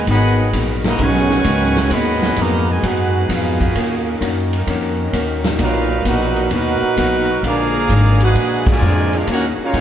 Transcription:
Already playing: trombone section D#3 G#3 B3 G#4
0.07 upright bass G#1, hollow-body jazz guitar G#2 F#3 B3 D#4, trombone section D#3 F#3 B3, trumpet section F#5 B5, kick, ride
0.11 trumpet section G#4 D#5
0.52 upright bass A#1, hollow-body jazz guitar G#2 F#3 B3 D#4, kick, hi-hat pedal, ride
0.84 trombone section A#3, trumpet section F#4 D#5 A#5, snare, ride
0.88 trumpet section B4
0.98 upright bass B1, hollow-body jazz guitar G#2 F#3 B3 D#4, trombone section D#3 F#3 C#4 G#4, kick, ride
1.03 trumpet section B4 F#5 G#5 C#6
1.14 snare
1.30 snare
1.44 upright bass C#2, hollow-body jazz guitar G#2 F#3 B3 D#4, kick, hi-hat pedal, ride
1.77 snare, ride
1.90 upright bass D#2, hollow-body jazz guitar G#2 F#3 B3 D#4, trombone section D#3 F#3 B3, trumpet section F#5 B5, kick, ride
1.94 trumpet section G#4 D#5
2.22 snare
2.36 upright bass F2, hollow-body jazz guitar G#2 F#3 B3 D#4, trombone section A#3, kick, hi-hat pedal, ride
2.41 trumpet section F#4 B4 D#5 A#5
2.68 trombone section B2 D#3 G#3, trumpet section F#4 B4 D#5 G#5
2.81 upright bass F#2, hollow-body jazz guitar G#2 F#3 B3 D#4, trombone section B3 D#4 F#4, kick, ride
2.86 trumpet section D#4 G#4 B4 F#5
3.27 upright bass F2, hollow-body jazz guitar G#2 F#3 B3 D#4, trombone section B3 F4 F#4, kick, hi-hat pedal, ride
3.32 trumpet section D#4 G#4 B4 F5
3.61 kick, ride
3.74 upright bass D#2, hollow-body jazz guitar D#3 A#3 C#4 F#4, trombone section D#3 A#3 C#4 D#4, kick, ride
4.21 upright bass F#2, hollow-body jazz guitar D#3 A#3 C#4 F#4, kick, hi-hat pedal, ride
4.53 ride
4.67 upright bass F2, hollow-body jazz guitar D#3 A#3 C#4 F#4, kick, ride
5.13 upright bass D#2, hollow-body jazz guitar D#3 A#3 C#4 F#4, kick, hi-hat pedal, ride
5.44 snare, ride
5.59 upright bass B1, trombone section A#2 F#3 F4, hollow-body jazz guitar B2 A#3 D#4 F#4, trumpet section D#4 A#4, kick, ride
5.63 trumpet section B4 F5
6.05 upright bass A#1, trombone section A#2 D#4 F#4, hollow-body jazz guitar B2 A#3 D#4 F#4, trumpet section D#4 A#4 B4 F#5, kick, hi-hat pedal, ride
6.36 ride
6.50 upright bass D#2, trombone section A#2 D#4 F#4, hollow-body jazz guitar B2 A#3 D#4 F#4, trumpet section D#4 B4, kick, ride
6.55 trumpet section A#4 F#5
6.82 muted upright bass stroke
6.96 upright bass B1, hollow-body jazz guitar B2 A#3 D#4 F#4, kick, hi-hat pedal, ride
7.42 upright bass A#1, hollow-body jazz guitar A#2 F3 G#3 D4, trombone section A#2 D3 F3 G#3 A#3 G#4, trumpet section D5, kick, ride
7.47 trumpet section G#4 F5 A#5
7.89 upright bass G#1, hollow-body jazz guitar A#2 F3 G#3 D4, kick, hi-hat pedal, ride
8.20 trombone section F#4, trumpet section G#4 B4 F#5, ride
8.25 trumpet section D#4
8.35 upright bass A#1, hollow-body jazz guitar A#2 F3 G#3 D4, kick, ride
8.67 trombone section F3 G#3, kick, crash
8.71 trombone section D3, trumpet section F4 A#4 D5 G#5
8.81 upright bass F2, hollow-body jazz guitar A#2 F3 G#3 D4, hi-hat pedal
9.13 trombone section G#3 D4 F4, trumpet section D4 G#4 A#4 F5, ride
9.27 upright bass D#2, trombone section C#3 F#3 A#3 C#4 D#4 F#4, hollow-body jazz guitar D#3 A#3 C#4 F#4, kick, ride
9.31 trumpet section D#4 A#4 C#5 F#5
9.58 trombone section C#4, muted upright bass stroke
9.62 trombone section A#3 F4, trumpet section D#4 A#4 C#5 F5
9.73 upright bass F#2, hollow-body jazz guitar D#3 A#3 C#4 F#4, kick, hi-hat pedal, ride

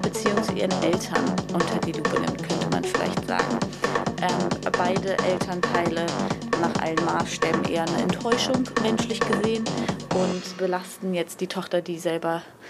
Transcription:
0.03 synth arpeggio sound E3, kick, closed hi-hat
0.15 synth arpeggio sound A3, closed hi-hat
0.26 analog synth bass F#1, cross-stick, open hi-hat
0.37 synth arpeggio sound A3, cross-stick, closed hi-hat
0.48 synth arpeggio sound F#3, kick, closed hi-hat
0.60 closed hi-hat
0.71 analog synth bass F#1, synth arpeggio sound F#3, open hi-hat
0.82 synth arpeggio sound E3, closed hi-hat
0.93 synth arpeggio sound A3, kick, closed hi-hat
1.04 closed hi-hat
1.15 analog synth bass E1, synth arpeggio sound A3, cross-stick, open hi-hat
1.27 synth arpeggio sound F#3, closed hi-hat
1.38 kick, closed hi-hat
1.49 synth arpeggio sound F#3, closed hi-hat
1.60 analog synth bass F#1, synth arpeggio sound E3, cross-stick, open hi-hat
1.71 synth arpeggio sound A3, closed hi-hat
1.82 kick, closed hi-hat
1.94 synth arpeggio sound A3, closed hi-hat
2.05 analog synth bass F#1, synth arpeggio sound F#3, cross-stick, open hi-hat
2.16 cross-stick, closed hi-hat
2.27 synth arpeggio sound F#3, kick, closed hi-hat
2.39 synth arpeggio sound E3, closed hi-hat
2.50 analog synth bass F#1, synth arpeggio sound F#3, open hi-hat
2.61 synth arpeggio sound E3, closed hi-hat
2.72 synth arpeggio sound F#3, kick, closed hi-hat
2.83 synth arpeggio sound F#4, closed hi-hat
2.94 analog synth bass F#1, cross-stick, open hi-hat
3.06 synth arpeggio sound F#3, closed hi-hat
3.17 kick, closed hi-hat
3.28 synth arpeggio sound A#3, closed hi-hat
3.39 analog synth bass G1, synth arpeggio sound F3, cross-stick, open hi-hat
3.51 synth arpeggio sound A#3, closed hi-hat
3.62 synth arpeggio sound G3, kick, closed hi-hat
3.73 closed hi-hat
3.84 analog synth bass G1, synth arpeggio sound G3, cross-stick, open hi-hat
3.95 cross-stick, closed hi-hat
4.06 synth arpeggio sound A#3, kick, closed hi-hat
4.18 synth arpeggio sound F3, closed hi-hat
4.29 analog synth bass G1, synth arpeggio sound A#3, open hi-hat
4.40 synth arpeggio sound G3, closed hi-hat
4.51 kick, closed hi-hat
4.62 synth arpeggio sound G3, closed hi-hat
4.74 analog synth bass F1, cross-stick, open hi-hat
4.85 synth arpeggio sound A#3, closed hi-hat
4.96 synth arpeggio sound F3, kick, closed hi-hat
5.07 synth arpeggio sound A#3, closed hi-hat
5.18 analog synth bass G1, synth arpeggio sound G3, cross-stick, open hi-hat
5.30 closed hi-hat
5.41 synth arpeggio sound G3, kick, closed hi-hat
5.52 closed hi-hat
5.63 analog synth bass G1, synth arpeggio sound A#3, cross-stick, open hi-hat
5.74 synth arpeggio sound F3, cross-stick, closed hi-hat
5.86 synth arpeggio sound A#3, kick, closed hi-hat
5.97 synth arpeggio sound G3, closed hi-hat
6.08 analog synth bass G1, open hi-hat
6.19 synth arpeggio sound G3, closed hi-hat
6.30 kick, closed hi-hat
6.42 synth arpeggio sound A#3, closed hi-hat
6.53 analog synth bass F1, synth arpeggio sound F3, cross-stick, open hi-hat
6.64 synth arpeggio sound A#3, closed hi-hat
6.75 synth arpeggio sound G3, kick, closed hi-hat
6.86 closed hi-hat
6.97 analog synth bass G1, synth arpeggio sound G3, cross-stick, open hi-hat
7.09 closed hi-hat
7.20 synth arpeggio sound A#3, kick, closed hi-hat
7.31 synth arpeggio sound F3, closed hi-hat
7.42 analog synth bass G1, synth arpeggio sound A#3, cross-stick, open hi-hat
7.53 synth arpeggio sound G3, cross-stick, closed hi-hat
7.65 kick, closed hi-hat
7.76 synth arpeggio sound G3, closed hi-hat
7.87 analog synth bass G1, open hi-hat
7.98 synth arpeggio sound A#3, closed hi-hat
8.09 synth arpeggio sound F3, kick, closed hi-hat
8.21 synth arpeggio sound A#3, closed hi-hat
8.32 analog synth bass F1, synth arpeggio sound G3, cross-stick, open hi-hat
8.43 closed hi-hat
8.54 synth arpeggio sound G3, kick, closed hi-hat
8.65 closed hi-hat
8.76 analog synth bass G1, synth arpeggio sound A#3, cross-stick, open hi-hat
8.88 synth arpeggio sound F3, closed hi-hat
8.99 synth arpeggio sound A#3, kick, closed hi-hat
9.10 synth arpeggio sound G3, closed hi-hat
9.21 analog synth bass G1, cross-stick, open hi-hat
9.33 synth arpeggio sound G3, cross-stick, closed hi-hat
9.44 kick, closed hi-hat
9.55 synth arpeggio sound A#3, closed hi-hat
9.66 analog synth bass G1, synth arpeggio sound F3, open hi-hat
9.77 synth arpeggio sound A#3, closed hi-hat
9.88 synth arpeggio sound G3, kick, closed hi-hat
10.00 closed hi-hat
10.11 analog synth bass F#1, synth arpeggio sound F#3, kick, crash

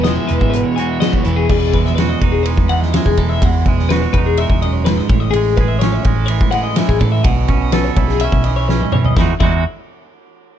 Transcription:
Already playing: picked electric bass E1, clean electric guitar E2 E3
0.04 overdriven electric guitar E3 G#3 B3, clean electric guitar D#5, snare, closed hi-hat
0.08 clean electric guitar G#3, overdriven electric guitar E4
0.17 clean electric guitar E5
0.27 picked electric bass E1, clean electric guitar E3 B4, closed hi-hat
0.39 picked electric bass G#1, clean electric guitar E5, kick
0.50 clean electric guitar B2 B4, closed hi-hat
0.63 clean electric guitar C#5
0.76 overdriven electric guitar B3 E4, clean electric guitar F#4 G#5, closed hi-hat
0.80 overdriven electric guitar G#3
0.89 clean electric guitar E5
1.00 overdriven electric guitar E3 G#3 B3 E4, clean electric guitar D#5, snare, closed hi-hat
1.13 clean electric guitar C#5, kick
1.24 picked electric bass E1, clean electric guitar E3 B4, overdriven electric guitar B3 E4, closed hi-hat
1.28 overdriven electric guitar G#3
1.36 clean electric guitar G#4
1.49 picked electric bass E1, clean electric guitar E2 G#4, kick, crash
1.73 picked electric bass E1, clean electric guitar G#3 B4, kick, ride
1.86 clean electric guitar E5, snare
1.95 clean electric guitar B4, snare, ride
2.00 clean electric guitar F#4
2.09 clean electric guitar D#5
2.19 picked electric bass E1, clean electric guitar B4, kick, ride
2.24 clean electric guitar D#4
2.32 clean electric guitar G#4
2.43 clean electric guitar G#3 B4, ride
2.57 picked electric bass E2, kick
2.69 clean electric guitar E3 F#5, ride
2.80 clean electric guitar D#5, snare
2.93 clean electric guitar G#3 E5, snare, ride
3.06 picked electric bass E1, clean electric guitar G#4, kick
3.17 picked electric bass E1, clean electric guitar E3 A4, kick, ride
3.29 clean electric guitar E5
3.42 clean electric guitar E2 F#5, picked electric bass E2, kick, ride
3.66 picked electric bass E1, clean electric guitar G#3 E5, kick, ride
3.78 clean electric guitar D#5, snare
3.89 clean electric guitar F#4 B4, snare, ride
4.02 clean electric guitar C#5
4.13 picked electric bass E1, clean electric guitar B4, kick, ride
4.17 clean electric guitar D#4
4.26 clean electric guitar G#4
4.37 clean electric guitar G#3 E5, ride
4.50 picked electric bass E1, kick
4.62 clean electric guitar F#2 D#5, ride
4.73 clean electric guitar C#5
4.85 clean electric guitar G#2 B4, snare, ride
4.97 clean electric guitar D#5, snare
5.08 picked electric bass A1, clean electric guitar A2 C#5, kick, ride
5.20 clean electric guitar D#5
5.31 picked electric bass A1, clean electric guitar G#4, ride
5.36 clean electric guitar G#3
5.57 picked electric bass A1, clean electric guitar B4, kick, ride
5.61 clean electric guitar G#4
5.68 clean electric guitar E5
5.79 clean electric guitar C#5, snare, ride
5.83 clean electric guitar C#4
5.92 clean electric guitar E5
6.03 picked electric bass A1, clean electric guitar G#3 C#5, kick, ride
6.16 clean electric guitar A4
6.26 clean electric guitar C#5, ride
6.30 clean electric guitar E3
6.41 picked electric bass A2, kick
6.51 clean electric guitar G#3 F#5, ride
6.63 clean electric guitar D#5
6.76 clean electric guitar E3 E5, snare, ride
6.88 picked electric bass A1, clean electric guitar G#4, kick
6.99 picked electric bass A1, clean electric guitar A2 A4, kick, ride
7.12 clean electric guitar E5
7.23 picked electric bass B1, clean electric guitar B2 F#5, kick, ride
7.48 picked electric bass B1, clean electric guitar C#4 E5, kick, ride
7.61 clean electric guitar D#5
7.72 clean electric guitar A4 B4, snare, ride
7.84 clean electric guitar C#5
7.96 picked electric bass B1, clean electric guitar E4 B4, kick, ride
8.08 clean electric guitar G#4, snare
8.20 clean electric guitar E5, ride
8.24 clean electric guitar C#4
8.32 picked electric bass B1, kick
8.44 clean electric guitar E3 D#5, ride
8.56 clean electric guitar C#5
8.68 clean electric guitar C#4 B4, snare
8.80 clean electric guitar D#5, mid tom
8.92 picked electric bass B2, clean electric guitar E3 C#5, mid tom
9.04 clean electric guitar D#5, floor tom
9.16 picked electric bass E2, clean electric guitar E2 E3 G#3 D#4 E4, kick, snare
9.21 clean electric guitar F#4
9.40 picked electric bass E2, clean electric guitar E2 E3 G#3 D#4 E4 F#4, kick, crash

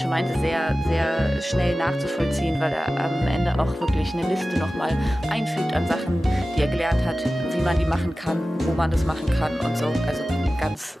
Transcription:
Already playing: fretless electric bass C3, lead electric guitar F#5
0.01 muted clean electric guitar stroke
0.17 grand piano A#3 F4 F#4 G#4 C#5, lead electric guitar F5
0.35 fretless electric bass C#2, lead electric guitar G#5, muted clean electric guitar stroke
0.50 clean electric guitar F#3 C#4 F4 G#4, muted fretless electric bass stroke
0.69 fretless electric bass C#2
0.84 fretless electric bass D#2, clean electric guitar F#3 C#4 F4 G#4, grand piano A#3 F4 F#4 G#4 D#5
1.02 lead electric guitar C#5, muted clean electric guitar stroke
1.18 fretless electric bass C#2, clean electric guitar G#3 D4 F4 B4
1.52 fretless electric bass B1, grand piano B3 D4 F4 G#4 C#5, muted clean electric guitar stroke
1.69 clean electric guitar D4 F4 B4
1.85 fretless electric bass C#3, muted clean electric guitar stroke
2.02 grand piano B3 D4 F4 G#4 B4, muted clean electric guitar stroke, muted fretless electric bass stroke
2.18 fretless electric bass C#2, clean electric guitar G#3 D4 F4 B4, lead electric guitar D5
2.36 lead electric guitar F5, muted clean electric guitar stroke
2.53 fretless electric bass C#3, grand piano G#4 C#5
2.70 muted clean electric guitar stroke, muted fretless electric bass stroke
2.87 fretless electric bass C#3, grand piano B3 D4 F4 G#4 C#5, muted clean electric guitar stroke
3.05 muted clean electric guitar stroke
3.21 fretless electric bass B1, clean electric guitar G#3 D4 F4 B4
3.38 fretless electric bass B1
3.54 clean electric guitar G#3 D4 F4 B4, grand piano B3 D4 F4 G#4 C#5
3.71 muted clean electric guitar stroke
3.82 lead electric guitar A#5
3.88 fretless electric bass F#2, clean electric guitar G#3 C4 F4 A#4, lead electric guitar G#5, kick, closed hi-hat
4.21 fretless electric bass F#3, grand piano A#3 C#4 F4 G#4 C5, lead electric guitar F#5, muted clean electric guitar stroke, closed hi-hat
4.39 clean electric guitar C4 F4 A#4, lead electric guitar G#5
4.55 fretless electric bass F#2, snare, closed hi-hat
4.73 grand piano A#3 C#4 F4 G#4 A#4, muted clean electric guitar stroke, muted fretless electric bass stroke
4.89 fretless electric bass C#2, clean electric guitar G#3 C4 F4 A#4, closed hi-hat
5.07 muted fretless electric bass stroke, muted clean electric guitar stroke, kick, snare
5.23 fretless electric bass D#3, grand piano G#4 D#5, lead electric guitar F5, closed hi-hat
5.41 muted clean electric guitar stroke
5.56 grand piano A#3 C#4 F4 G#4 C#5, lead electric guitar F#5, muted clean electric guitar stroke, closed hi-hat
5.75 fretless electric bass F2, lead electric guitar F5, muted clean electric guitar stroke
5.90 clean electric guitar G#3 C4 F4 A#4, lead electric guitar C#5, muted fretless electric bass stroke, snare, closed hi-hat
6.08 fretless electric bass F2
6.24 fretless electric bass F#2, clean electric guitar G#3 C4 F4 A#4, grand piano A#3 C#4 F4 G#4 C5, lead electric guitar F#5, kick, open hi-hat
6.41 lead electric guitar F5, muted clean electric guitar stroke
6.57 fretless electric bass C2, clean electric guitar A#3 D#4 F#4 C5, lead electric guitar D#5, kick, closed hi-hat
6.91 fretless electric bass A#1, grand piano A#3 C4 D#4 F#4 C5, muted clean electric guitar stroke, kick, closed hi-hat
7.09 clean electric guitar D#4 F#4 C5
7.25 fretless electric bass C3, snare, closed hi-hat
7.42 grand piano A#3 C4 D#4 F#4 A#4, muted fretless electric bass stroke, muted clean electric guitar stroke
7.59 fretless electric bass D#2, clean electric guitar A#3 D#4 F#4 C5, open hi-hat
7.76 muted clean electric guitar stroke, kick
7.93 fretless electric bass F2, clean electric guitar C#4 D#4 A4 C5, grand piano F4 C5, closed hi-hat
8.11 muted clean electric guitar stroke, muted fretless electric bass stroke
8.26 fretless electric bass F3, grand piano A3 C#4 D#4 F4 C5, muted clean electric guitar stroke, closed hi-hat
8.45 muted clean electric guitar stroke
8.60 fretless electric bass D#2, clean electric guitar C#4 D#4 A4 C5, snare, closed hi-hat
8.78 fretless electric bass D#2
8.94 grand piano A3 C#4 D#4 F4 C#5, clean electric guitar C#4 D#4 A4 C5, kick, open hi-hat
9.12 muted clean electric guitar stroke
9.27 fretless electric bass A#1, clean electric guitar C#4 F4 G#4 C5, lead electric guitar C#5, kick, closed hi-hat
9.60 fretless electric bass A#2, grand piano A#3 C#4 F4 G#4 C5, lead electric guitar F5, muted clean electric guitar stroke, closed hi-hat
9.80 clean electric guitar F4 G#4 C5, lead electric guitar D#5
9.95 fretless electric bass A#1, snare, closed hi-hat
10.12 grand piano A#3 C#4 F4 G#4 C5, muted clean electric guitar stroke, muted fretless electric bass stroke
10.29 fretless electric bass F2, clean electric guitar C#4 F4 G#4 C5, lead electric guitar F5, closed hi-hat
10.46 lead electric guitar G#5, muted fretless electric bass stroke, muted clean electric guitar stroke, kick, snare
10.62 fretless electric bass G#2, grand piano G#4 C5, closed hi-hat

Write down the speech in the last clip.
schon meinte, sehr, sehr schnell nachzuvollziehen, weil er am Ende auch wirklich eine Liste nochmal einfügt an Sachen, die er gelernt hat, wie man die machen kann, wo man das machen kann und so. Also ganz